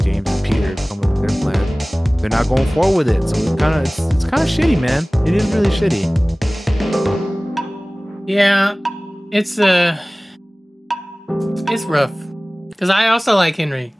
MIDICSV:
0, 0, Header, 1, 4, 480
1, 0, Start_track
1, 0, Tempo, 512821
1, 965, Time_signature, 4, 2, 24, 8
1, 11913, End_track
2, 0, Start_track
2, 0, Title_t, "Tine electric piano"
2, 0, Program_c, 0, 4
2, 240, Note_on_c, 0, 53, 83
2, 243, Note_on_c, 0, 55, 77
2, 245, Note_on_c, 0, 59, 75
2, 248, Note_on_c, 0, 62, 78
2, 249, Note_on_c, 0, 67, 92
2, 319, Note_off_c, 0, 53, 0
2, 320, Note_off_c, 0, 55, 0
2, 321, Note_off_c, 0, 59, 0
2, 323, Note_off_c, 0, 62, 0
2, 324, Note_off_c, 0, 67, 0
2, 958, Note_on_c, 0, 53, 80
2, 959, Note_on_c, 0, 55, 75
2, 963, Note_on_c, 0, 59, 76
2, 964, Note_on_c, 0, 62, 74
2, 967, Note_on_c, 0, 67, 90
2, 1413, Note_off_c, 0, 53, 0
2, 1414, Note_off_c, 0, 55, 0
2, 1416, Note_off_c, 0, 59, 0
2, 1416, Note_off_c, 0, 62, 0
2, 1417, Note_off_c, 0, 67, 0
2, 1438, Note_on_c, 0, 53, 84
2, 1441, Note_on_c, 0, 55, 72
2, 1443, Note_on_c, 0, 59, 76
2, 1444, Note_on_c, 0, 62, 73
2, 1447, Note_on_c, 0, 67, 87
2, 1518, Note_off_c, 0, 53, 0
2, 1520, Note_off_c, 0, 55, 0
2, 1521, Note_off_c, 0, 59, 0
2, 1521, Note_off_c, 0, 62, 0
2, 1523, Note_off_c, 0, 67, 0
2, 2158, Note_on_c, 0, 53, 81
2, 2160, Note_on_c, 0, 55, 79
2, 2161, Note_on_c, 0, 59, 74
2, 2164, Note_on_c, 0, 62, 79
2, 2167, Note_on_c, 0, 67, 95
2, 2238, Note_off_c, 0, 53, 0
2, 2239, Note_off_c, 0, 55, 0
2, 2239, Note_off_c, 0, 59, 0
2, 2241, Note_off_c, 0, 62, 0
2, 2243, Note_off_c, 0, 67, 0
2, 2879, Note_on_c, 0, 52, 83
2, 2881, Note_on_c, 0, 55, 72
2, 2884, Note_on_c, 0, 57, 74
2, 2885, Note_on_c, 0, 60, 72
2, 2887, Note_on_c, 0, 67, 87
2, 3333, Note_off_c, 0, 52, 0
2, 3334, Note_off_c, 0, 55, 0
2, 3336, Note_off_c, 0, 57, 0
2, 3336, Note_off_c, 0, 60, 0
2, 3338, Note_off_c, 0, 67, 0
2, 3361, Note_on_c, 0, 52, 85
2, 3362, Note_on_c, 0, 55, 77
2, 3364, Note_on_c, 0, 57, 76
2, 3368, Note_on_c, 0, 60, 74
2, 3370, Note_on_c, 0, 67, 93
2, 3439, Note_off_c, 0, 52, 0
2, 3440, Note_off_c, 0, 55, 0
2, 3441, Note_off_c, 0, 57, 0
2, 3443, Note_off_c, 0, 60, 0
2, 3444, Note_off_c, 0, 67, 0
2, 4079, Note_on_c, 0, 52, 86
2, 4082, Note_on_c, 0, 55, 76
2, 4084, Note_on_c, 0, 57, 80
2, 4087, Note_on_c, 0, 60, 79
2, 4088, Note_on_c, 0, 67, 93
2, 4159, Note_off_c, 0, 52, 0
2, 4160, Note_off_c, 0, 55, 0
2, 4161, Note_off_c, 0, 57, 0
2, 4162, Note_off_c, 0, 60, 0
2, 4163, Note_off_c, 0, 67, 0
2, 4800, Note_on_c, 0, 52, 80
2, 4802, Note_on_c, 0, 55, 76
2, 4806, Note_on_c, 0, 57, 76
2, 4807, Note_on_c, 0, 60, 75
2, 4811, Note_on_c, 0, 67, 93
2, 5254, Note_off_c, 0, 52, 0
2, 5255, Note_off_c, 0, 55, 0
2, 5257, Note_off_c, 0, 57, 0
2, 5257, Note_off_c, 0, 60, 0
2, 5259, Note_off_c, 0, 67, 0
2, 5280, Note_on_c, 0, 52, 84
2, 5285, Note_on_c, 0, 55, 77
2, 5287, Note_on_c, 0, 57, 79
2, 5289, Note_on_c, 0, 60, 76
2, 5290, Note_on_c, 0, 67, 93
2, 5359, Note_off_c, 0, 52, 0
2, 5361, Note_off_c, 0, 55, 0
2, 5362, Note_off_c, 0, 57, 0
2, 5363, Note_off_c, 0, 60, 0
2, 5364, Note_off_c, 0, 67, 0
2, 6361, Note_on_c, 0, 52, 76
2, 6365, Note_on_c, 0, 55, 71
2, 6366, Note_on_c, 0, 57, 72
2, 6369, Note_on_c, 0, 60, 70
2, 6371, Note_on_c, 0, 67, 84
2, 6465, Note_off_c, 0, 52, 0
2, 6467, Note_off_c, 0, 55, 0
2, 6467, Note_off_c, 0, 57, 0
2, 6469, Note_off_c, 0, 60, 0
2, 6470, Note_off_c, 0, 67, 0
2, 6483, Note_on_c, 0, 52, 85
2, 6484, Note_on_c, 0, 55, 76
2, 6487, Note_on_c, 0, 57, 78
2, 6488, Note_on_c, 0, 60, 78
2, 6490, Note_on_c, 0, 67, 92
2, 6576, Note_off_c, 0, 52, 0
2, 6576, Note_off_c, 0, 55, 0
2, 6578, Note_off_c, 0, 57, 0
2, 6578, Note_off_c, 0, 60, 0
2, 6579, Note_off_c, 0, 67, 0
2, 6603, Note_on_c, 0, 52, 91
2, 6606, Note_on_c, 0, 55, 84
2, 6609, Note_on_c, 0, 57, 86
2, 6609, Note_on_c, 0, 60, 83
2, 6612, Note_on_c, 0, 67, 101
2, 6680, Note_off_c, 0, 52, 0
2, 6682, Note_off_c, 0, 55, 0
2, 6683, Note_off_c, 0, 57, 0
2, 6683, Note_off_c, 0, 60, 0
2, 6685, Note_off_c, 0, 67, 0
2, 6718, Note_on_c, 0, 53, 64
2, 6723, Note_on_c, 0, 55, 61
2, 6727, Note_on_c, 0, 59, 59
2, 6732, Note_on_c, 0, 62, 60
2, 6737, Note_on_c, 0, 67, 74
2, 10533, Note_off_c, 0, 53, 0
2, 10536, Note_off_c, 0, 55, 0
2, 10538, Note_off_c, 0, 59, 0
2, 10540, Note_off_c, 0, 62, 0
2, 10543, Note_off_c, 0, 67, 0
2, 10560, Note_on_c, 0, 52, 71
2, 10563, Note_on_c, 0, 55, 62
2, 10568, Note_on_c, 0, 57, 66
2, 10571, Note_on_c, 0, 60, 62
2, 10577, Note_on_c, 0, 67, 77
2, 11913, Note_off_c, 0, 52, 0
2, 11913, Note_off_c, 0, 55, 0
2, 11913, Note_off_c, 0, 57, 0
2, 11913, Note_off_c, 0, 60, 0
2, 11913, Note_off_c, 0, 67, 0
2, 11913, End_track
3, 0, Start_track
3, 0, Title_t, "Analog synth bass"
3, 0, Program_c, 1, 38
3, 0, Note_on_c, 1, 40, 93
3, 177, Note_off_c, 1, 40, 0
3, 244, Note_on_c, 1, 31, 88
3, 486, Note_on_c, 1, 38, 88
3, 500, Note_off_c, 1, 31, 0
3, 640, Note_off_c, 1, 38, 0
3, 727, Note_on_c, 1, 31, 87
3, 803, Note_off_c, 1, 31, 0
3, 966, Note_on_c, 1, 31, 97
3, 1257, Note_off_c, 1, 31, 0
3, 1328, Note_on_c, 1, 38, 104
3, 1403, Note_off_c, 1, 38, 0
3, 1566, Note_on_c, 1, 38, 78
3, 1720, Note_off_c, 1, 38, 0
3, 1806, Note_on_c, 1, 40, 91
3, 2097, Note_off_c, 1, 40, 0
3, 2164, Note_on_c, 1, 31, 89
3, 2407, Note_on_c, 1, 38, 90
3, 2421, Note_off_c, 1, 31, 0
3, 2561, Note_off_c, 1, 38, 0
3, 2642, Note_on_c, 1, 31, 90
3, 2721, Note_off_c, 1, 31, 0
3, 2886, Note_on_c, 1, 33, 95
3, 3177, Note_off_c, 1, 33, 0
3, 3244, Note_on_c, 1, 40, 104
3, 3322, Note_off_c, 1, 40, 0
3, 3486, Note_on_c, 1, 40, 81
3, 3639, Note_off_c, 1, 40, 0
3, 3727, Note_on_c, 1, 40, 91
3, 4018, Note_off_c, 1, 40, 0
3, 4084, Note_on_c, 1, 33, 92
3, 4326, Note_on_c, 1, 40, 86
3, 4340, Note_off_c, 1, 33, 0
3, 4480, Note_off_c, 1, 40, 0
3, 4565, Note_on_c, 1, 33, 92
3, 4643, Note_off_c, 1, 33, 0
3, 4806, Note_on_c, 1, 33, 97
3, 5097, Note_off_c, 1, 33, 0
3, 5165, Note_on_c, 1, 40, 104
3, 5242, Note_off_c, 1, 40, 0
3, 5404, Note_on_c, 1, 40, 81
3, 5559, Note_off_c, 1, 40, 0
3, 5644, Note_on_c, 1, 40, 90
3, 5936, Note_off_c, 1, 40, 0
3, 6605, Note_on_c, 1, 31, 97
3, 6682, Note_off_c, 1, 31, 0
3, 11913, End_track
4, 0, Start_track
4, 0, Title_t, "Drums"
4, 4, Note_on_c, 9, 42, 49
4, 5, Note_on_c, 9, 36, 113
4, 97, Note_off_c, 9, 42, 0
4, 99, Note_off_c, 9, 36, 0
4, 126, Note_on_c, 9, 42, 23
4, 220, Note_off_c, 9, 42, 0
4, 246, Note_on_c, 9, 46, 101
4, 340, Note_off_c, 9, 46, 0
4, 365, Note_on_c, 9, 42, 47
4, 459, Note_off_c, 9, 42, 0
4, 483, Note_on_c, 9, 38, 108
4, 484, Note_on_c, 9, 42, 47
4, 485, Note_on_c, 9, 36, 112
4, 577, Note_off_c, 9, 38, 0
4, 578, Note_off_c, 9, 42, 0
4, 579, Note_off_c, 9, 36, 0
4, 605, Note_on_c, 9, 42, 23
4, 699, Note_off_c, 9, 42, 0
4, 724, Note_on_c, 9, 46, 98
4, 818, Note_off_c, 9, 46, 0
4, 845, Note_on_c, 9, 42, 50
4, 939, Note_off_c, 9, 42, 0
4, 964, Note_on_c, 9, 42, 48
4, 966, Note_on_c, 9, 36, 107
4, 1058, Note_off_c, 9, 42, 0
4, 1059, Note_off_c, 9, 36, 0
4, 1084, Note_on_c, 9, 42, 24
4, 1177, Note_off_c, 9, 42, 0
4, 1204, Note_on_c, 9, 46, 89
4, 1298, Note_off_c, 9, 46, 0
4, 1326, Note_on_c, 9, 42, 50
4, 1419, Note_off_c, 9, 42, 0
4, 1445, Note_on_c, 9, 38, 107
4, 1446, Note_on_c, 9, 36, 111
4, 1446, Note_on_c, 9, 42, 48
4, 1538, Note_off_c, 9, 38, 0
4, 1539, Note_off_c, 9, 36, 0
4, 1539, Note_off_c, 9, 42, 0
4, 1566, Note_on_c, 9, 42, 26
4, 1660, Note_off_c, 9, 42, 0
4, 1685, Note_on_c, 9, 46, 99
4, 1779, Note_off_c, 9, 46, 0
4, 1806, Note_on_c, 9, 42, 48
4, 1900, Note_off_c, 9, 42, 0
4, 1925, Note_on_c, 9, 42, 50
4, 1926, Note_on_c, 9, 36, 105
4, 2018, Note_off_c, 9, 42, 0
4, 2019, Note_off_c, 9, 36, 0
4, 2046, Note_on_c, 9, 42, 24
4, 2139, Note_off_c, 9, 42, 0
4, 2166, Note_on_c, 9, 46, 95
4, 2259, Note_off_c, 9, 46, 0
4, 2286, Note_on_c, 9, 42, 51
4, 2379, Note_off_c, 9, 42, 0
4, 2406, Note_on_c, 9, 36, 110
4, 2406, Note_on_c, 9, 38, 111
4, 2407, Note_on_c, 9, 42, 50
4, 2499, Note_off_c, 9, 38, 0
4, 2500, Note_off_c, 9, 36, 0
4, 2500, Note_off_c, 9, 42, 0
4, 2527, Note_on_c, 9, 42, 25
4, 2621, Note_off_c, 9, 42, 0
4, 2645, Note_on_c, 9, 46, 93
4, 2739, Note_off_c, 9, 46, 0
4, 2768, Note_on_c, 9, 42, 51
4, 2861, Note_off_c, 9, 42, 0
4, 2886, Note_on_c, 9, 36, 108
4, 2887, Note_on_c, 9, 42, 53
4, 2980, Note_off_c, 9, 36, 0
4, 2981, Note_off_c, 9, 42, 0
4, 3009, Note_on_c, 9, 42, 26
4, 3102, Note_off_c, 9, 42, 0
4, 3127, Note_on_c, 9, 46, 89
4, 3220, Note_off_c, 9, 46, 0
4, 3248, Note_on_c, 9, 42, 50
4, 3342, Note_off_c, 9, 42, 0
4, 3366, Note_on_c, 9, 36, 107
4, 3366, Note_on_c, 9, 38, 112
4, 3367, Note_on_c, 9, 42, 48
4, 3460, Note_off_c, 9, 36, 0
4, 3460, Note_off_c, 9, 38, 0
4, 3461, Note_off_c, 9, 42, 0
4, 3487, Note_on_c, 9, 42, 27
4, 3580, Note_off_c, 9, 42, 0
4, 3606, Note_on_c, 9, 46, 100
4, 3700, Note_off_c, 9, 46, 0
4, 3726, Note_on_c, 9, 42, 50
4, 3819, Note_off_c, 9, 42, 0
4, 3846, Note_on_c, 9, 36, 104
4, 3846, Note_on_c, 9, 42, 51
4, 3939, Note_off_c, 9, 42, 0
4, 3940, Note_off_c, 9, 36, 0
4, 3967, Note_on_c, 9, 42, 26
4, 4060, Note_off_c, 9, 42, 0
4, 4087, Note_on_c, 9, 46, 99
4, 4181, Note_off_c, 9, 46, 0
4, 4207, Note_on_c, 9, 42, 55
4, 4300, Note_off_c, 9, 42, 0
4, 4326, Note_on_c, 9, 36, 108
4, 4326, Note_on_c, 9, 38, 116
4, 4327, Note_on_c, 9, 42, 54
4, 4420, Note_off_c, 9, 36, 0
4, 4420, Note_off_c, 9, 38, 0
4, 4421, Note_off_c, 9, 42, 0
4, 4449, Note_on_c, 9, 42, 25
4, 4542, Note_off_c, 9, 42, 0
4, 4566, Note_on_c, 9, 46, 92
4, 4660, Note_off_c, 9, 46, 0
4, 4687, Note_on_c, 9, 42, 54
4, 4780, Note_off_c, 9, 42, 0
4, 4806, Note_on_c, 9, 36, 108
4, 4807, Note_on_c, 9, 42, 54
4, 4899, Note_off_c, 9, 36, 0
4, 4900, Note_off_c, 9, 42, 0
4, 4927, Note_on_c, 9, 42, 26
4, 5021, Note_off_c, 9, 42, 0
4, 5047, Note_on_c, 9, 38, 34
4, 5048, Note_on_c, 9, 46, 95
4, 5140, Note_off_c, 9, 38, 0
4, 5141, Note_off_c, 9, 46, 0
4, 5169, Note_on_c, 9, 42, 54
4, 5262, Note_off_c, 9, 42, 0
4, 5285, Note_on_c, 9, 38, 110
4, 5286, Note_on_c, 9, 36, 108
4, 5286, Note_on_c, 9, 42, 50
4, 5379, Note_off_c, 9, 36, 0
4, 5379, Note_off_c, 9, 38, 0
4, 5380, Note_off_c, 9, 42, 0
4, 5407, Note_on_c, 9, 42, 27
4, 5500, Note_off_c, 9, 42, 0
4, 5526, Note_on_c, 9, 46, 100
4, 5620, Note_off_c, 9, 46, 0
4, 5647, Note_on_c, 9, 42, 51
4, 5740, Note_off_c, 9, 42, 0
4, 5765, Note_on_c, 9, 42, 54
4, 5766, Note_on_c, 9, 36, 109
4, 5859, Note_off_c, 9, 36, 0
4, 5859, Note_off_c, 9, 42, 0
4, 5887, Note_on_c, 9, 42, 27
4, 5980, Note_off_c, 9, 42, 0
4, 6005, Note_on_c, 9, 38, 61
4, 6005, Note_on_c, 9, 46, 98
4, 6006, Note_on_c, 9, 36, 60
4, 6099, Note_off_c, 9, 38, 0
4, 6099, Note_off_c, 9, 46, 0
4, 6100, Note_off_c, 9, 36, 0
4, 6126, Note_on_c, 9, 46, 60
4, 6219, Note_off_c, 9, 46, 0
4, 6245, Note_on_c, 9, 38, 80
4, 6245, Note_on_c, 9, 42, 53
4, 6246, Note_on_c, 9, 36, 114
4, 6338, Note_off_c, 9, 38, 0
4, 6338, Note_off_c, 9, 42, 0
4, 6339, Note_off_c, 9, 36, 0
4, 6367, Note_on_c, 9, 38, 71
4, 6367, Note_on_c, 9, 42, 27
4, 6460, Note_off_c, 9, 38, 0
4, 6460, Note_off_c, 9, 42, 0
4, 6484, Note_on_c, 9, 46, 98
4, 6577, Note_off_c, 9, 46, 0
4, 6605, Note_on_c, 9, 38, 86
4, 6605, Note_on_c, 9, 42, 56
4, 6699, Note_off_c, 9, 38, 0
4, 6699, Note_off_c, 9, 42, 0
4, 7085, Note_on_c, 9, 76, 69
4, 7179, Note_off_c, 9, 76, 0
4, 8285, Note_on_c, 9, 76, 58
4, 8379, Note_off_c, 9, 76, 0
4, 9007, Note_on_c, 9, 76, 67
4, 9100, Note_off_c, 9, 76, 0
4, 10207, Note_on_c, 9, 76, 56
4, 10301, Note_off_c, 9, 76, 0
4, 10927, Note_on_c, 9, 76, 69
4, 11021, Note_off_c, 9, 76, 0
4, 11913, End_track
0, 0, End_of_file